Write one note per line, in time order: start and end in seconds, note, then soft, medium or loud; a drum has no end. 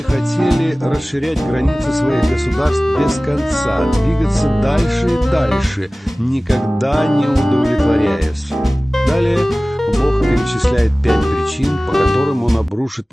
0.04 0.11 C4 medium
0.08 0.50 A#2 medium
0.08 0.80 D4 medium
0.08 brush sweep medium
0.08 kick soft
0.08 snare medium
0.39 0.51 F3 medium
0.39 0.51 G#3 medium
0.39 0.51 C4 medium
0.39 0.51 D4 medium
0.39 0.51 G4 medium
0.50 0.92 C3 medium
0.50 kick soft
0.50 snare medium
0.50 hi-hat pedal medium
0.81 0.93 F3 medium
0.81 0.93 A#3 medium
0.81 0.93 D4 medium
0.81 0.94 D#4 medium
0.81 0.93 G4 medium
0.93 1.35 D#2 medium
0.93 brush sweep soft
0.93 kick soft
0.93 snare soft
1.23 snare soft
1.36 1.78 C2 medium
1.36 1.63 F3 medium
1.36 1.63 A#3 medium
1.36 1.63 D4 soft
1.36 1.63 D#4 soft
1.36 1.63 G4 medium
1.36 kick soft
1.36 snare medium
1.36 hi-hat pedal medium
1.65 1.86 D#4 medium
1.65 kick soft
1.79 2.21 A#1 medium
1.79 brush sweep soft
1.79 kick soft
1.79 snare soft
1.84 2.11 D4 medium
2.09 2.21 F3 medium
2.09 2.22 A#3 medium
2.09 2.22 D4 medium
2.09 2.29 D#4 medium
2.09 2.22 D#4 medium
2.09 2.22 G4 medium
2.22 2.64 D2 medium
2.22 kick soft
2.22 snare medium
2.22 hi-hat pedal medium
2.28 2.55 F4 medium
2.51 2.71 F#4 medium
2.51 kick soft
2.51 snare soft
2.64 3.06 D#2 medium
2.64 brush sweep soft
2.64 kick soft
2.64 snare soft
2.69 2.98 G4 medium
2.94 3.07 G3 medium
2.94 3.07 B3 medium
2.94 3.07 C#4 medium
2.94 3.07 D#4 medium
2.94 3.14 E4 medium
2.94 3.07 F#4 medium
3.07 3.49 C#2 medium
3.07 kick soft
3.07 snare medium
3.07 hi-hat pedal medium
3.12 3.40 C4 medium
3.37 3.55 D#4 loud
3.37 snare soft
3.50 3.92 B1 medium
3.50 3.81 C#4 medium
3.50 brush sweep medium
3.50 kick soft
3.50 snare soft
3.77 3.91 G3 medium
3.77 3.91 B3 medium
3.77 3.98 B3 medium
3.77 3.91 C#4 medium
3.77 3.91 D#4 medium
3.77 3.91 A4 medium
3.92 4.34 A1 medium
3.92 kick soft
3.92 snare medium
3.92 hi-hat pedal medium
3.97 4.23 A3 medium
4.24 4.41 G3 medium
4.35 4.77 G#1 medium
4.35 4.61 G#3 medium
4.35 4.61 A#3 medium
4.35 4.62 C4 medium
4.35 4.62 D#4 medium
4.35 4.62 G4 medium
4.35 brush sweep soft
4.35 kick soft
4.35 snare soft
4.39 4.69 G#3 medium
4.68 4.84 G3 medium
4.77 5.20 A#1 medium
4.77 kick soft
4.77 snare medium
4.77 hi-hat pedal medium
4.83 5.09 A#3 medium
5.07 5.27 B3 medium
5.07 snare soft
5.21 5.63 C2 medium
5.21 brush sweep medium
5.21 kick soft
5.21 snare soft
5.25 5.51 C4 medium
5.51 5.59 G3 medium
5.63 6.05 G2 medium
5.63 kick soft
5.63 snare medium
5.63 hi-hat pedal medium
5.92 snare soft
6.06 6.48 F2 medium
6.06 brush sweep soft
6.06 kick soft
6.06 snare soft
6.49 6.91 G#2 medium
6.49 6.76 F3 medium
6.49 6.76 G#3 medium
6.49 6.76 C4 medium
6.49 6.76 D#4 medium
6.49 6.76 G4 medium
6.49 kick soft
6.49 snare medium
6.49 hi-hat pedal medium
6.92 7.34 A#2 medium
6.92 7.18 F3 medium
6.92 7.18 G#3 medium
6.92 7.18 C4 medium
6.92 7.19 D4 medium
6.92 7.19 G4 medium
6.92 brush sweep soft
6.92 kick soft
6.92 snare soft
6.97 7.21 D4 medium
7.22 7.39 C4 medium
7.35 7.62 G2 medium
7.35 7.62 F3 medium
7.35 7.62 G#3 medium
7.35 7.61 C4 medium
7.35 7.62 D4 medium
7.35 7.65 D4 medium
7.35 7.62 G4 medium
7.35 kick soft
7.35 snare medium
7.35 hi-hat pedal medium
7.64 7.81 D#4 medium
7.64 muted upright bass stroke soft
7.64 snare soft
7.78 8.19 D#2 medium
7.78 8.04 F3 medium
7.78 8.04 A#3 medium
7.78 8.04 D4 medium
7.78 8.06 D4 medium
7.78 8.05 D#4 medium
7.78 8.05 G4 medium
7.78 brush sweep soft
7.78 kick soft
7.78 snare soft
8.06 8.15 G3 medium
8.21 8.62 D2 medium
8.21 kick soft
8.21 snare medium
8.21 hi-hat pedal medium
8.50 8.63 G#3 medium
8.50 8.63 A#3 medium
8.50 8.63 C4 medium
8.50 8.63 E4 medium
8.50 8.63 G4 medium
8.50 snare soft
8.64 9.05 C2 medium
8.64 brush sweep soft
8.64 kick soft
8.64 snare soft
8.94 9.11 C5 loud
9.06 9.48 G#1 medium
9.06 9.35 A#4 medium
9.06 kick soft
9.06 snare medium
9.06 hi-hat pedal medium
9.36 9.53 G4 medium
9.36 snare soft
9.49 9.90 F1 medium
9.49 9.78 G#4 medium
9.49 brush sweep soft
9.49 kick soft
9.49 snare soft
9.79 9.97 A#4 medium
9.92 10.33 G#1 medium
9.92 10.22 G4 medium
9.92 kick soft
9.92 snare medium
9.92 hi-hat pedal medium
10.20 10.33 D3 medium
10.20 10.33 G#3 medium
10.20 10.33 B3 medium
10.20 10.33 C#4 medium
10.20 10.38 F4 medium
10.20 10.33 F#4 medium
10.20 snare soft
10.35 10.61 B1 medium
10.35 10.64 F#4 medium
10.35 brush sweep soft
10.35 kick soft
10.35 snare soft
10.63 10.72 B3 medium
10.63 muted upright bass stroke soft
10.63 kick medium
10.77 11.18 C#2 medium
10.77 kick soft
10.77 snare medium
10.77 hi-hat pedal medium
11.06 11.19 D#3 medium
11.06 11.19 G3 medium
11.06 11.19 A#3 medium
11.06 11.19 D4 medium
11.06 11.26 F#4 medium
11.06 11.19 G4 medium
11.06 snare soft
11.20 11.61 D#2 medium
11.20 brush sweep soft
11.20 kick soft
11.20 snare soft
11.24 11.50 G4 medium
11.52 11.68 D#4 medium
11.62 11.77 F2 medium
11.62 kick soft
11.62 snare medium
11.62 hi-hat pedal medium
11.66 11.93 F#4 medium
11.77 11.91 D#2 medium
11.91 12.05 D2 medium
11.91 12.04 D#3 medium
11.91 12.04 G3 medium
11.91 12.04 A#3 medium
11.91 12.04 D4 medium
11.91 12.04 F4 medium
11.91 12.32 G4 loud
11.91 snare soft
12.05 12.46 G2 medium
12.05 brush sweep medium
12.05 kick soft
12.05 snare soft
12.48 12.68 D2 medium
12.48 kick soft
12.48 snare medium
12.48 hi-hat pedal medium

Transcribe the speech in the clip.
хотели расширять границы своих государств без конца, двигаться дальше и дальше, никогда не удовлетворяясь. Далее Бог перечисляет пять причин, по которым Он обрушит